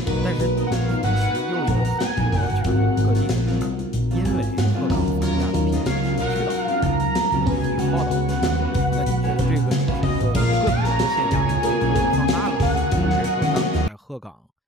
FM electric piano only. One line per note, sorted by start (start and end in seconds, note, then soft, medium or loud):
0.06 0.31 A#3 medium
0.06 0.31 B3 medium
0.06 0.31 D#4 medium
0.06 0.31 F#4 medium
0.06 0.31 B4 medium
0.39 1.31 B3 medium
0.39 1.31 D#4 medium
0.39 1.32 F#4 medium
0.39 1.31 A#4 medium
0.39 1.32 B4 medium
2.65 2.88 G#3 medium
2.65 2.89 C4 medium
2.65 2.89 F4 medium
2.65 2.89 F#4 medium
2.65 2.89 A#4 medium
2.97 3.89 G#3 medium
2.97 3.89 C4 medium
2.97 3.89 D#4 medium
2.97 3.89 F#4 medium
2.97 3.89 A#4 medium
4.25 4.55 G#5 medium
4.58 4.74 F#5 medium
4.75 5.19 F5 medium
4.89 5.42 F#3 medium
4.89 5.42 C#4 medium
4.89 5.42 D#4 medium
4.89 5.42 F4 medium
4.89 5.43 A#4 loud
5.53 6.45 F#3 medium
5.53 6.45 C#4 medium
5.53 6.45 D#4 medium
5.53 6.45 F4 medium
5.53 6.46 A#4 medium
7.45 7.98 G#3 medium
7.45 7.99 B3 medium
7.45 7.99 C#4 medium
7.45 7.53 F4 medium
7.45 7.99 B4 medium
7.53 8.02 F#4 medium
8.10 9.02 G#3 medium
8.10 9.02 B3 medium
8.10 9.02 C#4 medium
8.10 9.02 F#4 medium
8.10 9.03 B4 medium
8.74 9.04 B5 medium
9.06 9.23 B5 medium
9.24 9.38 G#5 medium
9.39 9.69 F#5 medium
9.71 9.87 G#5 medium
9.89 10.02 F5 medium
10.03 10.33 D#5 medium
10.34 11.26 G#3 medium
10.34 11.26 A#3 medium
10.34 11.26 C#4 medium
10.34 11.27 F4 medium
10.34 11.27 A#4 medium
11.63 11.87 G#3 medium
11.63 11.87 A#3 medium
11.63 11.87 C#4 medium
11.63 11.88 F4 medium
11.63 11.88 A#4 medium
11.94 12.64 G#3 medium
11.94 12.64 A#3 medium
11.94 12.02 C4 soft
11.94 12.64 F4 medium
11.94 12.64 A#4 medium
12.01 12.67 C#4 medium
12.91 12.99 F3 medium
12.91 13.83 C#4 medium
12.91 13.84 D#4 medium
12.91 13.84 F#4 medium
12.91 13.84 A#4 medium
12.98 13.87 F#3 medium